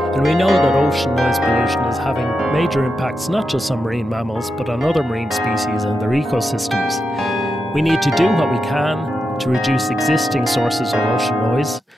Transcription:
church bells
Already playing: F3 F4 G#4 C5
0.25 F5
0.48 C#4 G#4 A#4 F5
1.18 G5
1.42 D#4 G4 A#4 D#5
2.16 C#5
2.39 G#3 C5
3.38 D#4
4.35 D#4 G#4
4.81 F5
5.30 G#3 C5 D#5
6.25 A#3
6.71 G5
7.19 G3 G#5
7.89 G5
8.12 G#3 C#5 F5
9.08 C4
9.54 D#5
9.98 A#3 D#5
10.46 F5
10.93 G#3 C5 D#5

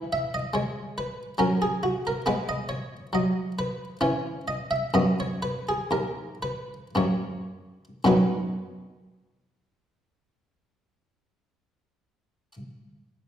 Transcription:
harpsichord
Already playing: E3 E4 B4
0.13 E5
0.34 D#5
0.54 G#3 C#5
0.98 B4
1.38 F#3 C#4 A#4
1.62 G#4
1.83 F#4
2.07 A#4
2.26 G#3 B3 B4
2.49 D#5
2.69 C#5
3.13 F#3 D#5
3.59 B4
4.01 E3 C#4 C#5
4.48 D#5
4.71 E5
4.94 F#2 B3 D#5
5.20 C#5
5.42 B4
5.69 G#4
5.91 D#2 A#4
6.43 B4
6.95 F#2 A#3 C#5
8.04 B1 F#2 F#3 B3 D#4 F#4 B4

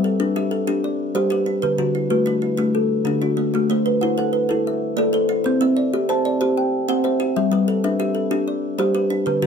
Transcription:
kalimba
Already playing: G3 B4
0.04 A4
0.20 D4 B4
0.36 G4 E5
0.51 A4
0.67 D4 G4
0.84 D5
1.15 G3 G4 C5
1.30 G4 B4
1.46 D4
1.62 D3 B4
1.78 D3 F#4
1.95 E4
2.10 A3 F#4 B4
2.26 D4 B4
2.42 E4
2.57 A3 D4
2.75 A4
3.05 D3 D4 G4
3.22 D4 F#4
3.37 A3
3.54 A3 F#4
3.70 A3 C5
3.86 B4
4.01 E4 C5 F#5
4.18 A4 F#5
4.33 B4
4.49 E4 A4
4.67 E5
4.97 A3 A4 D5
5.13 A4 C5
5.29 E4
5.44 C4 C5
5.61 C4 E5
5.77 D5
5.93 G4 E5
6.09 C5 A5
6.25 D5
6.41 G4 C5
6.57 G5
6.88 C4 C5 F#5
7.04 C5 E5
7.20 G4
7.36 G3 E5
7.52 G3 B4
7.68 A4
7.84 D4 B4 E5
8.00 G4 E5
8.15 A4
8.31 D4 G4
8.48 D5
8.79 G3 G4 C5
8.95 G4 B4
9.10 D4
9.26 D3 B4
9.42 D3 F#4

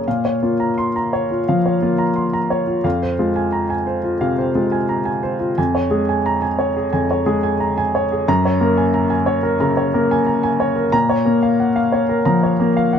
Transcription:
upright piano
0.08 A#2 F5
0.25 C#5
0.42 A#3 F4
0.60 A#5
0.78 C6
0.96 A#5
1.13 C#5
1.31 F4
1.48 F3 F5
1.66 C#5
1.82 A#3 F4
1.98 A#5
2.16 C6
2.33 A#5
2.50 C#5
2.67 F4
2.84 F2 F5
3.02 C5
3.19 G#3 F4
3.36 G#5
3.52 A#5
3.70 G#5
3.87 C5
4.04 F4
4.21 C3 F5
4.38 C5
4.55 G#3 F4
4.72 G#5
4.89 A#5
5.05 G#5
5.23 C5
5.40 F4
5.58 F2 G#5
5.75 C#5
5.91 G#3 G#4
6.09 G#5
6.26 A#5
6.42 G#5
6.59 C#5
6.77 G#4
6.93 F2 G#5
7.11 C#5
7.26 G#3 G#4
7.43 G#5
7.60 A#5
7.78 G#5
7.95 C#5
8.12 G#4
8.28 F#2 A#5
8.45 C#5
8.60 A#3 A#4
8.77 G#5
8.94 A#5
9.10 G#5
9.26 C#5
9.43 A#4
9.60 C#3 A#5
9.77 C#5
9.94 A#3 A#4
10.11 G#5
10.26 A#5
10.43 G#5
10.60 C#5
10.76 A#4
10.92 A#2 A#5
11.09 C#5
11.25 A#3 A#4
11.43 F5
11.60 F#5
11.76 F5
11.92 C#5
12.09 A#4
12.25 F3 A#5
12.43 C#5
12.60 A#3 A#4
12.77 F5
12.93 F#5

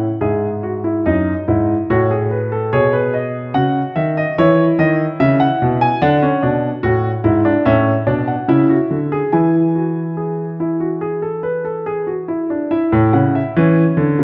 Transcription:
grand piano
Already playing: F#5
0.21 G#2 G#4 E5
0.63 F#4
0.84 E4
1.06 F#2 D#4 D#5
1.48 G#2 E4
1.90 A2 F#4 C#5
2.11 G#4
2.31 B4
2.52 A4
2.73 B2 G#4 C#5
2.93 B4
3.14 D#5
3.54 C#3 F#4 F#5
3.96 D#3 E5
4.17 D#5
4.38 E3 E4 C#5
4.79 D#3 D#5
5.20 C#3 E5
5.40 F#5
5.62 B2
5.81 G#5
6.02 D3 D4 F#5
6.22 C#4
6.43 B2 D4
6.83 A2 F#4
7.24 G#2 E4
7.45 D4
7.65 A2 C#4 E5
8.07 B2 D4 D5
8.28 F#5
8.48 C#3 E4 E5
8.69 F#4
8.90 D3
9.12 G#4
9.32 E3 E4 G#5
9.75 F#4
10.17 G#4
10.60 E4
10.80 F#4
11.01 G#4
11.22 A4
11.43 B4
11.65 A4
11.86 G#4
12.07 F#4
12.28 E4
12.50 D4
12.71 E4 E5
12.92 A2
13.13 C#3 F#5
13.35 E5
13.56 E3 C#4
13.97 D3
14.19 C#3

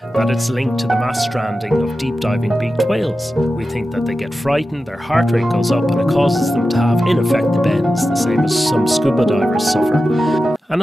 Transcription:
felt piano
Already playing: A#2 F3 C5 D#5 F5
0.15 A#2 C#5
0.66 A#3
0.90 F#5
1.17 F5
1.71 D#2 A#4
2.24 A#2
2.50 D#5
2.79 C5
3.36 D#2 A#4
3.96 A#3
5.14 A#2 F5
5.27 F4
5.33 A#3
5.43 C6
5.50 F3
5.56 F4
5.69 C#4 C#5
5.82 C5
5.86 F3
5.96 C#5
6.06 D#3 F4
6.22 F3 F5
6.35 F#5
6.41 C#4
6.48 F5
6.56 A#3
6.61 F4
6.75 A#2 F5
6.89 F4
6.93 F3
7.02 C6
7.13 A#3
7.17 F4
7.30 C#4 C#5
7.43 C5
7.47 F3
7.57 C#5
7.65 D#3
7.70 F4
7.84 F3 F5
7.98 C#4 F#5
8.10 F5
8.19 A#3
8.25 F4
8.38 D#3 F#5
8.50 F#4
8.55 D#4
8.66 A#5
8.73 A#3 F#4
8.91 D#5
9.04 C#5
9.09 A#3
9.18 D#5
9.26 G#3 F#4
9.41 A#3 F#5
9.55 G#5
9.67 F#5
9.75 D#4
9.81 F#4
9.94 D#3 F#5
10.05 F#4
10.09 A#3
10.18 A#5
10.26 D#4
10.33 F#4
10.45 D#5

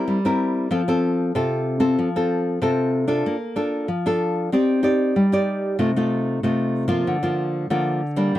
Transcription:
nylon-string guitar
Already playing: C4 E4 A#4
0.08 G3
0.25 C4 E4 A#4
0.71 F3 C4 F4 A4
0.88 C4 F4 A4
1.35 C3 C4 F4 A4
1.80 C4 F4 A4
1.99 F3
2.16 C4 F4 A4
2.62 C3 C4 F4 A4
3.08 D4 F4 A4
3.26 A#3
3.56 D4 F4 A4
3.88 F3
4.06 D4 F4 A4
4.52 C4 D#4 G4 D5
4.83 D#4 G4 D5
5.16 G3
5.32 D#4 G4 D5
5.79 C3 A3 D#4 F4
5.96 A3 D#4 F4
6.43 C3 A3 D#4 F4
6.88 F3 A#3 F4
7.07 D3
7.23 F3 A#3 F4
7.70 D3 F3 A#3 F4
8.16 G3 A#3 D4

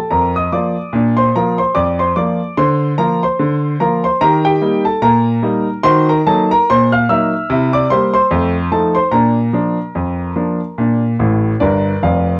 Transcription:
grand piano
Already playing: A4 A5
0.11 F2 A#4 A#5
0.36 D#5 D#6
0.53 F3 A#3 F4 D5 D6
0.93 A#2 D4
1.17 C5 C6
1.36 F3 A#3 F4 A#4 A#5
1.58 C5 C6
1.75 F2 D5 D6
2.00 C5 C6
2.16 F3 A#3 F4 D5 D6
2.58 D3 C5 C6
2.98 F3 A#3 F4 A#4 A#5
3.23 C5 C6
3.39 D3
3.80 F3 A#3 F4 A#4 A#5
4.04 C5 C6
4.21 D#3 G4 A#4 A#5
4.45 G4 G5
4.61 G3 A#3 D#4
4.85 A4 A5
5.02 A#2 A#4 A#5
5.42 G3 A#3 D#4
5.83 D#3 F#4 C5 C6
6.09 A#4 A#5
6.26 F#3 A#3 D#4 A4 A5
6.51 A#4 A#5
6.69 A#2 C5 C6
6.92 F5 F6
7.09 F#3 A#3 D#4 E5 E6
7.50 C3 E4
7.73 D5 D6
7.90 G3 A#3 G4 C5 C6
8.14 C5 C6
8.31 F2 A3
8.71 F3 A3 D#4 A4 A5
8.94 C5 C6
9.11 A#2 D4 A#4 A#5
9.53 F3 A#3 D4
9.95 F2
10.36 F3 A#3 D4
10.78 A#2 D4
11.20 A1 A2
11.60 G1 G2 A#4 D5
12.02 F1 F2 D5 F5

